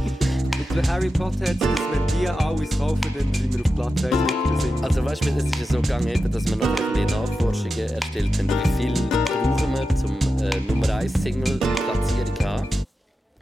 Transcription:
Already playing: fretless electric bass C2, hollow-body jazz guitar D4 D#4 G4 A#4
0.08 shaker
0.21 fretless electric bass C2, open hi-hat, low conga, shaker
0.39 shaker
0.53 finger snap, claves, shaker
0.70 fretless electric bass C2, low conga, shaker
0.84 kick, open hi-hat, shaker
1.01 high conga, shaker
1.15 fretless electric bass G1, kick, high conga, shaker
1.32 shaker
1.46 open hi-hat, high conga, claves, shaker
1.61 fretless electric bass F1, hollow-body jazz guitar A#3 D4 F4 A4, low conga, shaker
1.75 hollow-body jazz guitar A#3 D4 F4, finger snap, shaker
1.80 hollow-body jazz guitar A4
1.94 fretless electric bass G1, shaker
2.08 kick, open hi-hat, shaker
2.26 shaker
2.40 fretless electric bass G1, kick, claves, shaker
2.57 shaker
2.71 fretless electric bass G1, open hi-hat, shaker
2.88 shaker
3.03 finger snap, shaker
3.20 fretless electric bass G1, shaker
3.34 open hi-hat, claves, shaker
3.52 shaker
3.65 fretless electric bass D2, kick, high conga, shaker
3.83 shaker
3.96 open hi-hat, high conga, shaker
4.12 fretless electric bass C2, hollow-body jazz guitar C4 E4 F4 A4, shaker
4.25 hollow-body jazz guitar C4 E4 F4, finger snap, claves
4.29 hollow-body jazz guitar A4, shaker
4.45 fretless electric bass D2, shaker
4.59 kick, open hi-hat, shaker
4.77 shaker
4.90 fretless electric bass D2, kick, shaker
5.08 shaker
5.21 fretless electric bass D2, open hi-hat, low conga, claves, shaker
5.39 shaker
5.53 finger snap, shaker
5.70 fretless electric bass D2, low conga, shaker
5.84 kick, open hi-hat, shaker
6.00 high conga, shaker
6.15 fretless electric bass G#1, kick, high conga, claves, shaker
6.33 shaker
6.46 open hi-hat, high conga, shaker
6.62 fretless electric bass F#1, hollow-body jazz guitar B3 D#4 F#4 A#4, low conga, shaker
6.75 hollow-body jazz guitar B3 D#4 F#4, finger snap, shaker
6.81 hollow-body jazz guitar A#4
6.94 fretless electric bass G#1, shaker
7.08 kick, open hi-hat, claves, shaker
7.26 shaker
7.40 fretless electric bass G#2, kick, shaker
7.57 shaker
7.71 fretless electric bass D#2, open hi-hat, shaker
7.88 shaker
8.02 finger snap, claves, shaker
8.19 fretless electric bass G#1, shaker
8.33 open hi-hat, shaker
8.49 hollow-body jazz guitar D4 D#4 G4 A#4, shaker
8.64 fretless electric bass C2, kick, high conga, claves, shaker
8.82 shaker
8.95 open hi-hat, high conga, shaker
9.11 fretless electric bass A#1, hollow-body jazz guitar D4 D#4 A#4, shaker
9.25 hollow-body jazz guitar D4 D#4 G4, finger snap, shaker
9.31 hollow-body jazz guitar A#4
9.44 fretless electric bass C2, shaker
9.58 kick, open hi-hat, claves, shaker
9.76 shaker
9.90 fretless electric bass C2, kick, shaker
10.07 shaker
10.21 fretless electric bass C2, open hi-hat, low conga, shaker
10.38 shaker
10.52 finger snap, claves, shaker
10.69 fretless electric bass C2, low conga, shaker
10.84 kick, open hi-hat, shaker
11.01 high conga, shaker
11.15 fretless electric bass G1, kick, high conga, shaker
11.32 shaker
11.46 open hi-hat, high conga, claves, shaker
11.61 fretless electric bass F1, hollow-body jazz guitar A#3 D4 F4 A4, low conga, shaker
11.75 hollow-body jazz guitar A#3 D4, finger snap, shaker
11.79 hollow-body jazz guitar F4 A4
11.94 fretless electric bass G1, shaker
12.09 kick, open hi-hat, shaker
12.26 shaker
12.40 fretless electric bass G1, kick, claves, shaker
12.58 shaker
12.71 fretless electric bass G1, open hi-hat, shaker

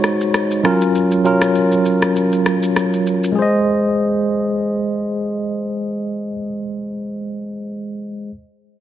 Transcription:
Already playing: tine electric piano G#3 D#4 F#4 C5 C#5
0.04 cross-stick, shaker
0.21 shaker
0.34 cross-stick, shaker
0.51 shaker
0.63 tine electric piano F#3 C#4 F4 A#4, cross-stick, shaker
0.82 shaker
0.95 shaker
1.12 shaker
1.24 tine electric piano F#3 C#4 F4 A#4, shaker
1.42 cross-stick, shaker
1.55 shaker
1.72 shaker
1.85 shaker
2.02 cross-stick, shaker
2.16 shaker
2.33 shaker
2.46 cross-stick, shaker
2.63 shaker
2.76 cross-stick, shaker
2.93 shaker
3.07 shaker
3.24 shaker
3.32 tine electric piano G#3 G#4
3.39 tine electric piano C5 D#5

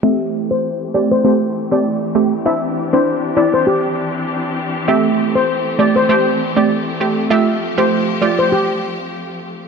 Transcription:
0.03 string section E3 A3 C4 G4, synth pluck A3 C4 G4, steel pan E5
0.51 steel pan C5
0.94 synth pluck A3 C4 G4, steel pan D5
1.11 steel pan C5
1.24 synth pluck A3 C4 G4, steel pan C5
1.71 synth pluck A3 C4 G4, steel pan D5
2.15 synth pluck A3 C4 G4
2.46 synth pluck C4 D4 E4, string section D4, steel pan E5
2.93 synth pluck C4 D4 E4, steel pan C5
3.37 synth pluck C4 D4 E4, steel pan D5
3.54 steel pan C5
3.67 steel pan G4
4.88 synth pluck A3 C4 G4, string section A3, steel pan E5
5.35 steel pan C5
5.79 synth pluck A3 C4 G4, steel pan D5
5.96 steel pan C5
6.09 synth pluck A3 C4 G4, steel pan C5
6.57 synth pluck A3 C4 G4, steel pan D5
7.00 synth pluck A3 C4 G4
7.30 string section F3 G4, synth pluck A3 F4 G4, steel pan E5
7.78 synth pluck A3 F4 G4, steel pan C5
8.22 synth pluck A3 F4 G4, steel pan D5
8.39 steel pan C5
8.52 steel pan G4

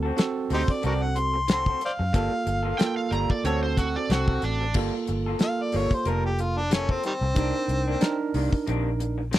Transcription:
Already playing: fingered electric bass D2, tine electric piano C4 F#4 A4
0.03 clean electric guitar C4 F#4 A4
0.17 tine electric piano C4 F#4 A4, muted clean electric guitar stroke, snare, closed hi-hat
0.50 fingered electric bass D2, clean electric guitar D3 C4 F#4 A4, harmonica D#4 G4 C5, open hi-hat
0.68 harmonica D5, muted clean electric guitar stroke, kick
0.82 fingered electric bass C2, clean electric guitar D3 C4 F#4 A4, harmonica F#4 A#4 D5, closed hi-hat
1.03 harmonica F#5
1.16 harmonica C6, muted clean electric guitar stroke, closed hi-hat
1.34 muted clean electric guitar stroke
1.48 clean electric guitar D3 C4 F#4 A4, snare, closed hi-hat
1.52 harmonica C6
1.66 clean electric guitar C4 F#4 A4, kick
1.81 muted clean electric guitar stroke, closed hi-hat
1.85 harmonica C5 D5 F5
1.99 fingered electric bass F#2, muted clean electric guitar stroke
2.13 fingered electric bass G1, clean electric guitar G3 A#3 F4 A4, tine electric piano A#3 F4 A4, kick, closed hi-hat
2.31 muted clean electric guitar stroke
2.46 fingered electric bass G1, muted clean electric guitar stroke, closed hi-hat
2.63 clean electric guitar A#3 F4 A4
2.78 tine electric piano A#3 F4 A4, electric slide guitar G5, muted clean electric guitar stroke, snare, closed hi-hat
2.97 electric slide guitar F5
3.11 fingered electric bass G1, clean electric guitar G3 A#3 F4 A4, electric slide guitar A#5, closed hi-hat
3.30 electric slide guitar D5, muted clean electric guitar stroke, kick
3.44 fingered electric bass D2, clean electric guitar D3 C4 F#4 A4, tine electric piano C4 F#4 A4, electric slide guitar C#5, closed hi-hat
3.63 electric slide guitar C5
3.77 electric slide guitar F#4, muted clean electric guitar stroke, kick, closed hi-hat
3.96 electric slide guitar D5, muted clean electric guitar stroke
4.09 fingered electric bass C2, clean electric guitar D3 C4 F#4 A4, electric slide guitar F#4, snare, closed hi-hat
4.28 clean electric guitar C4 F#4 A4, kick
4.42 fingered electric bass A1, electric slide guitar D4, muted clean electric guitar stroke, closed hi-hat
4.61 muted clean electric guitar stroke
4.74 fingered electric bass G1, clean electric guitar G3 A#3 F4 A4, tine electric piano A#3 F4 A4, kick, crash
4.94 muted clean electric guitar stroke
5.07 fingered electric bass G1, muted clean electric guitar stroke, closed hi-hat
5.26 clean electric guitar A#3 F4 A4
5.39 tine electric piano A#3 F4 A4, muted clean electric guitar stroke, snare, closed hi-hat
5.44 harmonica F5
5.62 harmonica D5
5.72 fingered electric bass G1, clean electric guitar G3 A#3 F4 A4, open hi-hat
5.77 harmonica C#5
5.91 harmonica C5, muted clean electric guitar stroke, kick
6.05 fingered electric bass F1, clean electric guitar G3 A#3 F4 A4, harmonica A#4, closed hi-hat
6.25 harmonica G4
6.39 harmonica F4, muted clean electric guitar stroke, closed hi-hat
6.57 harmonica D4, muted clean electric guitar stroke
6.70 clean electric guitar G3 A#3 F4 A4, harmonica C#4, snare, closed hi-hat
6.89 clean electric guitar A#3 F4 A4, harmonica C4, kick
7.03 harmonica D#3 G3 C4, muted clean electric guitar stroke, closed hi-hat
7.21 fingered electric bass C2, muted clean electric guitar stroke
7.35 fingered electric bass C2, clean electric guitar C3 D#3 A#3, tine electric piano D4 D#4 A#4, kick, closed hi-hat
7.39 clean electric guitar D4
7.56 muted clean electric guitar stroke
7.68 fingered electric bass C2, muted clean electric guitar stroke, closed hi-hat
7.88 clean electric guitar D#3 A#3 D4
8.01 tine electric piano D4 D#4 A#4, muted clean electric guitar stroke, snare, closed hi-hat
8.34 fingered electric bass C2, clean electric guitar C3 D#3 A#3 D4, open hi-hat
8.53 muted clean electric guitar stroke, kick
8.67 fingered electric bass A#1, clean electric guitar C3 D#3 A#3 D4, closed hi-hat
9.00 muted clean electric guitar stroke, closed hi-hat
9.18 muted clean electric guitar stroke
9.31 clean electric guitar C3 D#3 A#3 D4, snare, closed hi-hat

